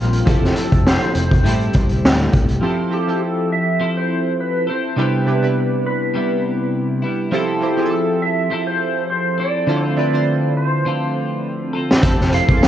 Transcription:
Already playing: A#1 A#2 G3 A#3 C4 D4 F4 G4 A#4
0.00 F4
0.13 closed hi-hat
0.25 F3 A3 C4 E4 G4 A4, kick, closed hi-hat
0.29 C4 E4
0.44 snare
0.56 A4, closed hi-hat
0.72 F1, kick, closed hi-hat
0.87 C5, snare
1.01 closed hi-hat
1.15 F1 C5, closed hi-hat
1.31 kick, closed hi-hat
1.43 A2 G3 A3 C4 E4 G4 A4, closed hi-hat
1.48 E4
1.60 closed hi-hat
1.73 C2, kick, closed hi-hat
1.89 closed hi-hat
2.03 D2, snare
2.21 closed hi-hat
2.33 C2, kick, closed hi-hat
2.48 closed hi-hat
2.61 F3 C4 E4 G4 A4
2.65 A4
2.90 F3 C4 E4 G4 A4
3.07 F3 C4 E4 G4 A4
3.23 A4
3.52 E5
3.80 F3 C4 E4 A4
3.97 C5
4.40 B4
4.67 C4 E4 A4 C5
4.96 C3 G3 B3 D4 E4 G4 B4
5.01 E4
5.26 C3 D4 E4 G4 B4
5.42 C3 D4 E4 G4 B4
5.87 B4
6.14 C3 G3 B3 E4
7.02 G3 B3 E4
7.31 F3 C4 E4 G4 A4
7.36 A4
7.60 F3 C4 E4 G4 C5
7.77 F3 C4 E4 G4 G#4
7.85 A4
7.93 A4
8.22 E5
8.50 F3 C4 E4 A4
8.67 C5
9.10 C5
9.38 C4 E4 A4 D5
9.67 D3 F3 A3 C4 E4 F4 A4
9.72 A4
9.82 C5
9.96 D3 C4 E4 F4 B4 D5
10.12 D3 C4 E4 F4 C5
10.57 C5
10.85 D3 C4 F4 A4
11.73 C4 F4 A4
11.91 snare
12.02 F1 F3 A3 C4 E4 G4 A4, kick, closed hi-hat
12.07 A4
12.21 snare
12.31 C4 E4 G4 C5 F5, closed hi-hat
12.48 C2 E3 C4 G4 G#4, kick, closed hi-hat
12.57 A4
12.63 F2, snare

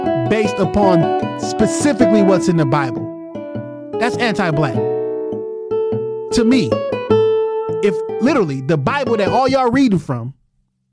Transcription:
0.03 E2 E4
0.26 F#4
0.45 B4
0.63 E3 F#4
0.82 E4
1.00 D4 F#4
1.22 B2 B4
1.43 F#4
1.60 E4
1.80 E3 F#4
2.01 E4
2.18 D4
2.38 E2
2.96 E3
3.35 D4
3.55 B2
3.93 G#4
4.13 E3
4.53 E4
4.74 B2 D#4 F#4 A4
5.32 D#4
5.71 A4
5.92 B2
6.31 A4
6.53 D#4
6.72 C#5
6.92 B4
7.09 A2 A4
7.69 E3
8.09 G4
8.27 E3
8.87 E3
9.07 C#5
9.27 G4 B4

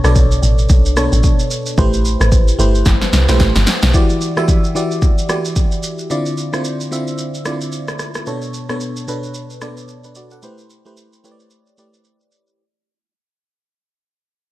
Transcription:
Already playing: B2 B3 D4 A4 C#5
0.04 B1 B2 B3 D4 A4 D5, cross-stick, shaker
0.15 kick, shaker
0.31 shaker
0.42 A1, shaker
0.58 shaker
0.69 B1, kick, shaker
0.86 shaker
0.96 B2 B3 D4 A4 C#5, cross-stick, shaker
1.12 A1, shaker
1.23 kick, shaker
1.39 shaker
1.51 shaker
1.66 shaker
1.78 A1 A3 E4 G4 B4 C5, kick, shaker
1.93 shaker
2.05 shaker
2.20 A1, cross-stick, shaker
2.32 kick, shaker
2.48 shaker
2.59 G1 A3 E4 G4 B4 C5, shaker
2.75 shaker
2.85 G1, kick, snare, shaker
3.02 snare, shaker
3.13 C2, snare, shaker
3.29 B1 A3 E4 G4 B4 C5, snare, shaker
3.39 A1, kick, snare, shaker
3.55 G1, snare, shaker
3.67 snare, shaker
3.82 B1, snare, shaker
3.94 E3 E4 F#4 G4 D5, kick, shaker
4.09 shaker
4.21 shaker
4.36 E3 E4 F#4 G4 E5, cross-stick, shaker
4.48 kick, shaker
4.64 shaker
4.75 E3 E4 F#4 G4 D5, shaker
4.91 shaker
5.02 kick, shaker
5.18 shaker
5.29 E3 E4 F#4 G4 D5, cross-stick, shaker
5.45 shaker
5.56 kick, shaker
5.72 shaker
5.83 shaker
5.99 shaker
6.10 D3 C4 E4 F4 D5, shaker
6.26 shaker
6.38 shaker
6.53 D3 C4 E4 F4 C5, cross-stick, shaker
6.64 shaker
6.80 shaker
6.91 D3 C4 E4 F4 E5, shaker
7.07 shaker
7.18 shaker
7.34 shaker
7.45 D3 C4 E4 F4 D5, cross-stick, shaker
7.61 shaker
7.72 shaker
7.88 cross-stick, shaker
7.99 cross-stick, shaker
8.14 cross-stick, shaker
8.26 B2 B3 D4 A4 C#5, shaker
8.42 shaker
8.54 shaker
8.69 B2 B3 D4 A4 C#5, cross-stick, shaker
8.80 shaker
8.96 shaker
9.08 B2 B3 D4 A4 B4, shaker
9.23 shaker
9.34 shaker
9.50 shaker
9.61 B2 B3 D4 A4 D5, cross-stick, shaker
9.77 shaker
9.88 shaker
10.04 D4 B4, shaker
10.15 F#4 D5, shaker
10.31 A4 F#5, shaker
10.43 A3 E4 G4 B4 C5, shaker
10.58 shaker
10.70 shaker
10.85 A3 E4 G4 B4 C5, shaker
10.97 shaker
11.13 shaker
11.24 A3 E4 G4 B4 C#5, shaker
11.31 D5
11.40 shaker
11.50 shaker
11.67 shaker
11.78 A3 E4 G4 B4 D5, shaker
11.94 shaker
12.04 shaker
12.20 shaker
12.32 shaker
12.47 shaker

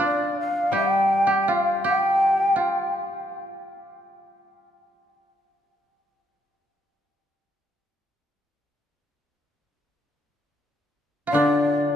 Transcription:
Already playing: C4 F4
0.00 D4
0.05 D5
0.40 F5
0.72 G3 G4
0.77 G5
1.27 G4
1.43 G5
1.48 F4 F5
1.84 G4 G5
2.56 F4
11.27 F4
11.32 D3 D4 D5

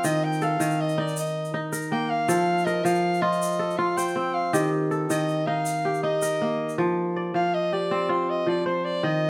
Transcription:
Already playing: C4 F4 A4
0.04 D#3 D#5, shaker
0.24 G5
0.32 shaker
0.42 A4 F5, shaker
0.60 D#3, shaker
0.70 shaker
0.81 D#5
0.89 shaker
0.98 D#4 D5
1.08 shaker
1.17 D#5, shaker
1.26 shaker
1.45 shaker
1.54 D#4
1.72 A#4, shaker
1.82 shaker
1.92 A#3 G5
2.10 F5
2.29 F3 A4, shaker
2.58 shaker
2.65 A#4 D#5, shaker
2.85 F3 F5, shaker
2.95 shaker
3.14 shaker
3.22 F4 D#5
3.33 shaker
3.42 shaker
3.52 shaker
3.59 A4
3.70 shaker
3.78 F4 F5
3.97 C5 G5, shaker
4.08 shaker
4.16 C4
4.34 F5
4.53 D#3 G4 D#5, shaker
4.91 A4, shaker
5.10 D#3 D#5, shaker
5.29 shaker
5.47 D#4 F5
5.66 shaker
5.85 G4
5.94 shaker
6.03 D#4 D#5
6.22 A#4, shaker
6.42 A#3
6.69 shaker
6.78 F3
7.16 D5
7.34 F3 F5
7.54 D#5
7.73 G4 D5
7.91 C4
8.09 F4 C5
8.30 D#5
8.46 F3 D5
8.66 C5
8.85 D5
9.03 D#3 D#5

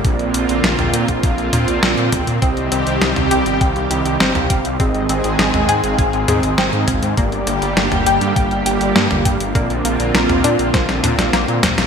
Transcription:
Already playing: D3 A#3
0.04 A#1 A#2 C4 F4 A#4 D5, kick, closed hi-hat
0.19 A#1, closed hi-hat
0.34 A#1, closed hi-hat
0.49 A#1 A#2 C4 A#4 D5, closed hi-hat
0.64 A#1, snare, closed hi-hat
0.79 A#1 A#2 C4 A#4 G5, closed hi-hat, mid tom
0.93 A#2, closed hi-hat
1.08 A#1 A#2 C4 A#4 F5, kick, closed hi-hat
1.23 A#1, kick, closed hi-hat
1.38 A#1, closed hi-hat
1.53 A#2, closed hi-hat, mid tom
1.68 A#1 A#2 C4 A#4 D5, closed hi-hat
1.83 A#1, snare, closed hi-hat
1.97 A#2, closed hi-hat
2.12 A#1 C3 C4 A#4 G5, kick, closed hi-hat, mid tom
2.27 A#2, closed hi-hat
2.42 C2 C3 D#3 G3 C4 G4 D#5, kick, closed hi-hat
2.57 C2, closed hi-hat
2.72 C2 C4, closed hi-hat
2.87 C2 C3 C4 G4 D#5, closed hi-hat
3.01 C2 D#5, snare, closed hi-hat
3.16 C2 C3 C4 G4 G5, closed hi-hat, mid tom
3.31 C2 G4, closed hi-hat
3.46 G1 C3 C4 G4 F5, closed hi-hat
3.61 C2 G5, kick, closed hi-hat
3.76 C2, closed hi-hat
3.91 C2 C3 C4 G4 D#5, closed hi-hat
4.05 C2, closed hi-hat
4.20 G1 C4, snare, closed hi-hat
4.35 C2 C3 C4 G4 F5, closed hi-hat, mid tom
4.50 G1 G5, kick, closed hi-hat
4.65 C2, closed hi-hat
4.80 G#1 G#2 D#3 G#3 C4 G#4 D#5, kick, closed hi-hat
4.95 G#1, closed hi-hat
5.09 G#1 C4, closed hi-hat
5.24 G#1 G#2 C4 G#4 D#5, closed hi-hat
5.39 G#1 D#5, snare, closed hi-hat
5.54 G#1 G#2 C4 G#4 G#5, closed hi-hat, mid tom
5.68 G#2 G#4, closed hi-hat
5.84 G#1 G#2 C4 G#4 F5, closed hi-hat
5.98 G#1 G#5, kick, closed hi-hat
6.13 G#1, closed hi-hat
6.28 G#2 C4 G#4 D#5, closed hi-hat, mid tom
6.43 G#1, closed hi-hat
6.58 G#1 C4, snare, closed hi-hat
6.73 G#2 C4 G#4 F5, closed hi-hat
6.88 G#1 G#5, kick, closed hi-hat, mid tom
7.02 G#2, closed hi-hat
7.17 G1 G2 D3 G3 A#3 G4 D5, kick, closed hi-hat
7.32 G1, closed hi-hat
7.47 G1 A#3, closed hi-hat
7.62 G1 G2 A#3 G4 D5, closed hi-hat
7.77 G1 D5, snare, closed hi-hat
7.91 G1 G2 A#3 G4 G5, closed hi-hat, mid tom
8.06 G1 G4, closed hi-hat
8.21 G2 A#3 G4 F5, closed hi-hat
8.36 G1 G5, kick, closed hi-hat
8.51 G1, closed hi-hat
8.66 G1 G2 A#3 G4 D5, closed hi-hat
8.81 G1, closed hi-hat
8.96 G2 A#3, snare, closed hi-hat
9.10 G1 G2 A#3 G4 F5, closed hi-hat, mid tom
9.25 G2 G5, kick, closed hi-hat
9.40 G1, closed hi-hat
9.55 A#1 A#2 A#3 C4 F4 A#4 D5, kick, closed hi-hat
9.70 A#1, closed hi-hat
9.85 A#1 A#3, closed hi-hat
9.99 A#1 A#2 C4 A#4 D5, closed hi-hat
10.14 A#1 A#4, snare, closed hi-hat
10.29 A#1 A#2 C4 A#4 G5, closed hi-hat, mid tom
10.44 A#2 D4, closed hi-hat
10.59 A#1 A#2 C4 A#4 F5, closed hi-hat
10.74 A#1 C5, kick, snare, closed hi-hat
10.89 A#1, snare, closed hi-hat
11.03 A#2 C4 D4 D5, closed hi-hat, mid tom
11.18 A#1, snare, closed hi-hat
11.33 A#1 A#3, snare, closed hi-hat
11.48 A#2 C4 A#4 F5, closed hi-hat
11.63 A#1 C5, kick, snare, closed hi-hat, mid tom
11.78 A#1, snare, closed hi-hat

